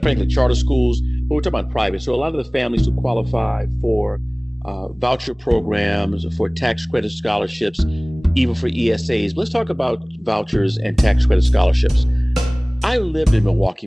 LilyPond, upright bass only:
\new Staff \with { instrumentName = "Upright bass" } { \clef bass \time 6/8 \key b \mixolydian \tempo 4. = 44 b,,2. | b,,2. | e,2~ e,8 dis,8 | e,2~ e,8 a,,8 |
b,,2~ b,,8 a,,8 | }